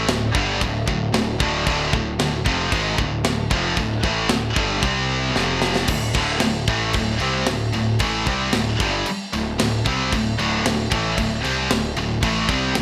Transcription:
0.07 D1 D2 A2, snare, crash
0.35 G1 G2 D3 G3, kick
0.61 D1 D2 A2, kick, crash
0.88 D1 D2 A2, kick
1.13 D1 D2 A2, snare, crash
1.40 D1 D2 A2 D3, kick
1.66 D1 D2 A2 D3, kick, crash
1.93 D1 D2 A2, kick
2.19 D1 D2 A2, snare, crash
2.45 F1 F2 C3 F3, kick
2.72 G#1 G#2 D#3 G#3, kick, crash
2.98 D1 D2 A2, kick
3.24 D1 D2 A2, snare, crash
3.50 F1 F2 C3 F3, kick
3.77 D1 D2 A2, kick, crash
4.03 A1 A2 E3 A3, kick
4.29 D1 D2 A2, snare, crash
4.56 G1 G2 D3 G3, kick
4.82 C2 C3 G3 C4, kick, crash
5.35 F1 F2 C3 F3, snare
5.62 snare
5.76 snare
5.87 D1 D2 A2, kick, crash
6.14 D1 D2 A2 D3, kick, crash
6.40 D1 D2 A2, snare, crash
6.67 A1 A2 E3 A3, kick, crash
6.93 D1 D2 A2, kick, crash
7.19 C2 C3 G3 C4, crash
7.46 D1 D2 A2, snare, crash
7.73 D1 D2 A2, crash
7.99 A1 A2 E3 A3, kick, crash
8.26 C2 C3 G3 C4, kick, crash
8.53 D1 D2 A2, snare, crash
8.80 G1 G2 D3 G3, kick, crash
9.06 crash
9.33 D1 D2 A2, crash
9.58 D1 D2 A2, snare, crash
9.85 C2 C3 G3 C4, kick, crash
10.12 D1 D2 A2, kick, crash
10.39 D1 D2 A2 D3, crash
10.65 D1 D2 A2, snare, crash
10.91 A1 A2 E3 A3, kick, crash
11.18 D1 D2 A2, kick, crash
11.43 C2 C3 G3 C4, crash
11.70 D1 D2 A2, snare, crash
11.97 D1 D2 A2, crash
12.22 A1 A2 E3 A3, kick, crash
12.48 C2 C3 G3 C4, kick, crash
12.75 D1 D2 A2, snare, crash

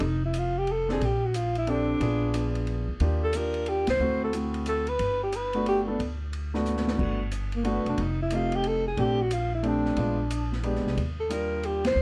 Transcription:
0.00 F1 D#4, kick, ride
0.25 E4
0.34 hi-hat pedal, ride
0.39 F4
0.59 G4
0.67 ride
0.72 A4
0.89 C4 D4 G4 G#4 A4, snare
1.01 A#1, kick, ride
1.05 G4
1.26 F#4
1.34 F4, hi-hat pedal, ride
1.55 E4, ride
1.67 C4 D4 G4 A4, ride
2.00 A#1 B3 D4 F4 G#4, kick, ride
2.34 B3 D4 F4 G#4, hi-hat pedal, ride
2.55 ride
2.67 ride
2.88 D2
3.00 D#2 A#3 D4 F4 G4, kick, ride
3.24 A4
3.33 A#3 D4 F4 G4 A#4, hi-hat pedal, ride
3.54 ride
3.66 G4, ride
3.87 C#2 C5, snare, ride
3.99 D2 A3 C4 E4 F#4
4.24 A4
4.33 A3 C4 E4 F#4, hi-hat pedal, ride
4.54 ride
4.66 A4, hi-hat pedal, ride
4.87 B4, ride
4.99 G1, kick, ride
5.23 G4
5.32 B4, hi-hat pedal, ride
5.53 A3 B3 D4 F#4, ride
5.66 G4, ride
5.87 A3 B3 D4 A4
5.99 D2, kick, ride
6.33 ride
6.54 A3 B3 D4 F#4, snare
6.65 snare, hi-hat pedal
6.77 snare
6.87 snare
6.98 G1 A3 B3 D4 F#4, kick, crash
7.31 hi-hat pedal, ride
7.52 A#3, ride
7.64 A3 B3 D4 F#4, ride
7.68 B3
7.85 E1, ride
7.89 D4
7.98 F1, kick, ride
8.02 D#4
8.22 E4
8.30 A3 C4 D#4 G4, hi-hat pedal, ride
8.35 F4
8.52 G4, ride
8.64 A4, ride
8.88 G#4
8.97 A#1 A3 C4 D4 G4, kick, ride
9.22 F#4
9.31 F4, hi-hat pedal, ride
9.55 E4
9.63 A3 C4 D4 G4, ride
9.68 D4
9.85 snare
9.96 A#1 G#3 B3 D4 F4, kick, ride
10.30 hi-hat pedal, ride
10.52 snare
10.63 G#3 B3 D4 G4, ride
10.75 snare
10.84 C2, snare
10.97 D#2, kick, ride
11.20 A4
11.29 G3 A#3 D4 F4 A#4, hi-hat pedal, ride
11.63 G4, ride
11.85 C5, snare, ride
11.96 D2

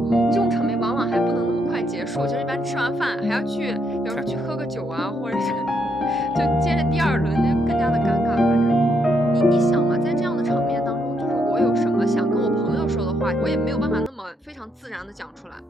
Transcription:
Already playing: D#2 A#2 D#3 G3 A#3 G4 A#4 D#5
0.10 A#2 A#4 D5 F5
0.28 D4
0.45 F4
0.63 D4
0.79 F4
0.98 D4
1.12 F3 A#4 D5 G5
1.31 D4
1.47 F4
1.65 D4
1.81 F4
1.99 D4
2.14 C#3 G#4 C#5 F5
2.33 C#4
2.52 F4
2.69 C#4
2.87 F4
3.04 C#4
3.22 G#3
3.40 C#4
3.57 F4
3.75 C#4
3.93 F4
4.11 C#4
4.27 C3
4.44 C4
4.80 C4
4.98 D4
5.15 C4
5.32 G3 A#5
5.50 C4
5.68 G#5
5.84 C4
6.00 D4 G5
6.18 C4
6.35 D#2 A#4 F5
6.52 D#3
6.69 A#3
6.86 D#3
7.04 G3
7.20 D#3
7.35 A#2 G5
7.54 D#3
7.70 A#3 F5
7.87 D#3
8.01 G3 F5
8.20 D#3
8.37 A#2 A#4 D5 G5
8.54 A#3
8.70 D3 F5
8.88 A#3
9.04 F4 D#5
9.24 A#3
9.41 F3 F4 A#4 D5
9.60 A#3
9.77 D4
9.95 A#3
10.13 D4
10.32 A#3
10.48 C#3 G#4 C#5 F5
10.69 C#4
10.86 F4
11.05 C#4
11.17 G5
11.22 D#4 F4
11.28 F5
11.37 D#5
11.42 C#4
11.46 F5
11.58 A#2 D4 F4
11.77 D4
11.94 G#3 G4
12.14 D4
12.31 F4 G#4
12.36 A#4
12.46 G#4
12.50 D4
12.67 D#2 A#3 G4
13.21 C5
13.38 G3 A#3 D#4 A#4
13.77 G3 A#3 D#4
13.91 A4

